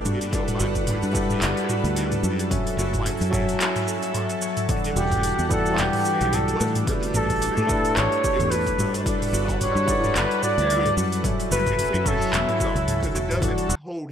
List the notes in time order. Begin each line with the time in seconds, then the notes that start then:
Already playing: D4 G4 A4
0.05 G2 G3 F#4 A4 B4 F#5, mid tom, cabasa
0.21 open hi-hat, cabasa
0.30 G3 D4 E4 F#4 A4 B4, kick, open hi-hat, cabasa
0.35 D5
0.48 mid tom, open hi-hat, cabasa
0.60 G1 F#4, cabasa
0.75 kick, open hi-hat, cabasa
0.87 D4, mid tom, open hi-hat, cabasa
1.03 G2, cabasa
1.12 G3 E4 G4 A4 B4 F#5, kick, cabasa
1.17 D5
1.30 mid tom, cabasa
1.42 G1 D4, clap, open hi-hat, cabasa
1.57 open hi-hat
1.69 F#4, mid tom, cabasa
1.84 D2 G4, open hi-hat, cabasa
1.96 D4, open hi-hat, cabasa
2.12 mid tom, open hi-hat, cabasa
2.23 F#2 F#4, cabasa
2.39 open hi-hat, cabasa
2.48 F#3 C#4 E4 F#4 A4 C#5, kick, mid tom, open hi-hat, cabasa
2.52 E5
2.67 open hi-hat, cabasa
2.77 F#1 F#4, cabasa
2.94 kick, mid tom, open hi-hat, cabasa
3.05 C#4, open hi-hat, cabasa
3.21 F#2, open hi-hat, cabasa
3.30 F#3 F#4 A4 C#5, kick, mid tom, cabasa
3.35 E5
3.49 open hi-hat, cabasa
3.60 C#4, clap, open hi-hat, cabasa
3.76 mid tom, open hi-hat, cabasa
3.88 A4, cabasa
4.03 E5, open hi-hat, cabasa
4.14 C#4, mid tom, open hi-hat, cabasa
4.29 open hi-hat, cabasa
4.42 C#5, cabasa
4.57 mid tom, open hi-hat, cabasa
4.67 E3 G3 D4 E4 A4 D5 F#5, kick, mid tom, open hi-hat, cabasa
4.71 F#5
4.84 open hi-hat, cabasa
4.96 E1 F#4 G4, cabasa
5.12 kick, mid tom, open hi-hat, cabasa
5.23 D4, open hi-hat, cabasa
5.39 E2, cabasa
5.49 E3 G3 E4 G4 A4 D5, kick, mid tom, cabasa
5.54 F#5
5.66 cabasa
5.78 E1 D4 G4, clap, open hi-hat, cabasa
5.93 mid tom, open hi-hat
6.05 F#4, cabasa
6.21 B1 G4, open hi-hat, cabasa
6.33 D4 A4, mid tom, open hi-hat, cabasa
6.48 open hi-hat, cabasa
6.60 A2 F#4, cabasa
6.75 mid tom, open hi-hat, cabasa
6.86 A3 D4 E4 G4 B4, kick, open hi-hat, cabasa
6.90 D5
7.03 open hi-hat, cabasa
7.14 A1 G4 A4, mid tom, cabasa
7.30 kick, open hi-hat, cabasa
7.42 D4, open hi-hat, cabasa
7.57 A2, mid tom, cabasa
7.67 A3 E4 G4 A4 B4, kick, cabasa
7.72 D4
7.85 open hi-hat, cabasa
7.96 A1 D4 C#5, clap, mid tom, open hi-hat, cabasa
8.12 open hi-hat
8.24 G4, kick, cabasa
8.39 E2 A4, mid tom, open hi-hat, cabasa
8.51 D4 B4, open hi-hat, cabasa
8.67 kick, open hi-hat, cabasa
8.78 G2 G3 F#4 A4 B4 F#5, mid tom, cabasa
8.94 open hi-hat, cabasa
9.04 G3 D4 E4 F#4 A4 B4, kick, open hi-hat, cabasa
9.09 D5
9.22 mid tom, open hi-hat, cabasa
9.33 G1 F#4, cabasa
9.49 kick, open hi-hat, cabasa
9.61 D4 C#5, mid tom, open hi-hat, cabasa
9.75 G2, cabasa
9.86 G3 E4 G4 A4 B4 F#5, kick, cabasa
9.90 D5
10.04 mid tom, cabasa
10.15 G1 D4 B4, clap, open hi-hat, cabasa
10.31 open hi-hat
10.43 F#4 D5, mid tom, cabasa
10.58 D2 G4, open hi-hat, cabasa
10.70 D4, open hi-hat, cabasa
10.86 mid tom, open hi-hat, cabasa
10.97 F#2 F#4, cabasa
11.12 open hi-hat, cabasa
11.22 F#3 C#4 E4 F#4 A4 C#5, kick, mid tom, open hi-hat, cabasa
11.27 E5
11.40 open hi-hat, cabasa
11.51 F#1 F#4 B4, cabasa
11.67 kick, mid tom, open hi-hat, cabasa
11.79 C#4, open hi-hat, cabasa
11.94 F#2, cabasa
12.04 F#3 F#4 A4 C#5, kick, mid tom, cabasa
12.08 E5
12.22 open hi-hat, cabasa
12.33 E1 C#4 E4, clap, open hi-hat, cabasa
12.49 mid tom, open hi-hat
12.60 F#4, kick, cabasa
12.75 C#2 A4, open hi-hat, cabasa
12.88 C#4, mid tom, open hi-hat, cabasa
13.03 kick, open hi-hat, cabasa
13.15 E1 F#4, cabasa
13.31 mid tom, open hi-hat, cabasa
13.40 E3 G3 D4 E4 F#4 A4 D5 F#5, kick, mid tom, open hi-hat, cabasa
13.45 F#5
13.58 open hi-hat, cabasa
13.69 E1 F#4, cabasa